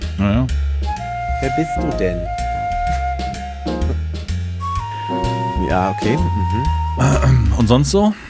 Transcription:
0.01 D#2, snare, ride
0.34 kick
0.49 C#2, hi-hat pedal, ride
0.82 snare
0.86 G#5
0.96 A#1 F5, ride
1.28 kick
1.43 F1, hi-hat pedal, ride
1.76 F3 A#3 D#4 G#4 C5, kick
1.91 G#1 D#5, ride
2.26 F5
2.38 A#1, hi-hat pedal, ride
2.54 G#1
2.70 D#1, ride
2.86 C2, ride
3.19 snare, ride
3.33 C#2, hi-hat pedal, ride
3.66 F3 A#3 D#4 G#4 C5, snare
3.81 D#2, ride
4.14 snare
4.28 F2, hi-hat pedal, ride
4.61 C#6
4.75 G#2, ride
4.80 A#5
5.09 C3 F#3 F4 A#4 C#5
5.23 A#2, snare, hi-hat pedal, ride
5.55 muted upright bass stroke, kick
5.70 G#2, ride
5.75 G#5
6.02 F3 A#3 D#4 G#4 C5, muted upright bass stroke, snare, ride
6.06 A#5
6.17 F2, hi-hat pedal
6.50 ride
6.65 D#2, ride
6.97 G#3 C#4 F#4 C5 D#5
7.12 C#2, hi-hat pedal, ride
7.45 kick, ride
7.60 C2, ride

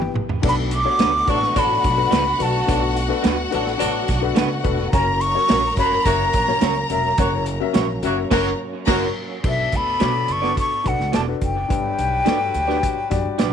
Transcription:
Already playing: B3 E4 G4 B4 G5
0.02 high tom
0.14 A1, mid tom
0.29 floor tom
0.42 B1 B2 F#3 A3 B3 D4 F#4 A4 B4 F#5, kick, crash
0.49 B5
0.71 D6, closed hi-hat
0.84 D4 F#4 A4 C#5
0.99 D2 A3 D4 F#4 B4, snare, closed hi-hat
1.26 A1 F#3 D4 F#4 A4 B4 C#6, kick, closed hi-hat
1.43 snare
1.54 A1 F#3 D4 F#4 A4 B4, kick, closed hi-hat
1.58 B5
1.84 B1, kick, closed hi-hat
1.97 D4 F#4 A4 B4
2.11 C#2 A3 D4 F#4 B4, snare, closed hi-hat
2.38 B1 D4 F#4 A4 B4, closed hi-hat
2.42 A5
2.67 B1 B2 F#3 D4 F#4 A4 B4, kick, closed hi-hat
2.97 closed hi-hat
3.08 D4 F#4 A4 B4
3.23 D2 A3 D4 F#4 B4, snare, closed hi-hat
3.51 A1 F#3 D4 F#4 A4 B4, closed hi-hat
3.67 snare
3.77 F#3 D4 F#4 A4 B4, closed hi-hat
3.82 A1
4.08 B1, kick, snare, closed hi-hat
4.21 D4 F#4 A4 B4
4.35 C#2 A3 D4 F#4 B4, snare, closed hi-hat
4.63 E1 D4 F#4 A4 B4, kick, closed hi-hat
4.92 F#1 F#3 A#3 C#4 F#4 A#4 C#5 A#5, kick, closed hi-hat
5.21 C#6, closed hi-hat
5.34 C#4 F#4 A#4 C#5
5.49 A#1 C#4 F#4 A#4 C#5, snare, closed hi-hat
5.77 F#1 A#3 C#4 F#4 A#4 C#5 B5, kick, closed hi-hat
5.92 snare
6.05 F#1 A#3 C#4 F#4 A#4 C#5 E5 A#5, kick, closed hi-hat
6.33 A#1, kick, closed hi-hat
6.47 C#4 F#4 A#4 C#5, snare
6.61 C#2 C#4 F#4 A#4 C#5, snare, closed hi-hat
6.89 E1 C#4 F#4 A#4 E5 A#5, closed hi-hat
7.18 F#1 A#3 C#4 F#4 A#4 C#5, kick, closed hi-hat
7.46 closed hi-hat
7.60 C#4 F#4 A#4 E5
7.73 A#1 C#4 F#4 A#4 C#5, snare, closed hi-hat
8.02 F#1 A#3 C#4 F#4 A#4 C#5 E5, closed hi-hat
8.30 F#1 A#3 C#4 F#4 A#4 C#5 A#5, kick, snare, crash
8.87 F#1 A#3 C#4 F#4 A#4 C#5 A#5, kick, snare, crash
9.43 B1 B2 B3 D4 F#4 A4 B4 D5, kick, crash
9.48 E5
9.72 D2 B5, kick, closed hi-hat
10.00 B2 B3 D4 F#4 A4 C#5 D5, snare, closed hi-hat
10.28 F#1 C#6, closed hi-hat
10.42 B3 D4 F#4 A4 B4 D5, snare
10.57 C#6, kick, closed hi-hat
10.84 B1 D4 F#4 A4 B4 F#5, kick, closed hi-hat
10.99 C#2, snare
11.12 E1 B3 F#4 A4 D5 A5, snare, closed hi-hat
11.27 D4 F#4 A4 B4
11.41 F#1 G5, kick, closed hi-hat
11.68 G1 G2 F#3 G3 D4 B4, kick, closed hi-hat
11.99 B1, closed hi-hat
12.25 G2 D4 F#4 G4 A4 B4 D5, snare, closed hi-hat
12.54 D2, closed hi-hat
12.68 D4 F#4 G4 B4 D5, snare
12.83 kick, closed hi-hat
13.10 F#2 D4 F#4 G4 D5, kick, snare, closed hi-hat
13.25 G2
13.38 B1 D4 F#4 B4 D5, snare, closed hi-hat

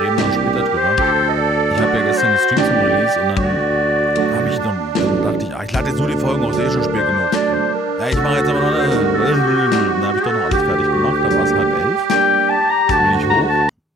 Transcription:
Already playing: G4 A4
0.17 C2 G3 A#3 D4, snare, ride
0.58 A#4
0.77 C5
0.97 D2 A4, kick, ride
1.29 D#5
1.37 D5
1.76 F#3 A3 D4 F#4 D5, ride
2.18 C5
2.56 A1 D3 A3 D4 G4 D5, snare, ride
3.37 D2 F#4 D5, kick, ride
4.16 F#3 A3 D4 F#4, ride
4.57 D4
4.95 A1 F#3 A3 D4, snare, ride
5.74 D2 D4, kick, closed hi-hat
6.53 F#3 A3 D4, closed hi-hat
6.57 A4
6.78 A#4
6.97 C5
7.32 F#3 A3 D4 D5, snare, closed hi-hat
7.53 C5
7.74 A#4
8.12 D2 A4, kick, closed hi-hat
8.16 F#4
8.54 G4
8.74 A#4
8.79 C5
8.87 A#4
8.92 G3 C4 D#4, closed hi-hat
9.14 A4
9.34 G4
9.72 G3 C4 D#4, snare, closed hi-hat
9.93 F#4
10.13 A4
10.51 D2 G4, kick, closed hi-hat
10.92 F#4
11.11 G4
11.30 G3 A#3 D4, closed hi-hat
12.10 G3 A#3 D4 G5, snare, closed hi-hat
12.50 A5
12.70 A#5
12.89 D2 F#4 A5, kick, closed hi-hat
13.30 A#5
13.49 A5

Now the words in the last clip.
reden wir noch später drüber. Ich habe ja gestern gestreamt zum Release und dann habe ich dann, dann dachte ich, ah, ich lade jetzt nur die Folgen aus, eh schon spät genug. Und ja, ich mache jetzt aber noch, dann habe ich doch noch alles fertig gemacht. Dann war es halb elf, dann bin ich hoch,